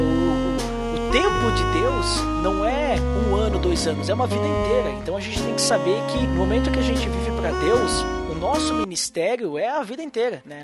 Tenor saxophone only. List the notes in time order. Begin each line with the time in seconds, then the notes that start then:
Already playing: C4
0.60 A#3
1.11 F#4
1.90 F4
2.16 D#4
2.70 B3
4.31 G#3
5.40 C#4
6.20 C4
7.00 A#3
7.52 F#4
8.54 D#4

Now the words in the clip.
O, o, o tempo de Deus não é um ano, dois anos, é uma vida inteira. Então a gente tem que saber que no momento que a gente vive para Deus, o nosso ministério é a vida inteira, né?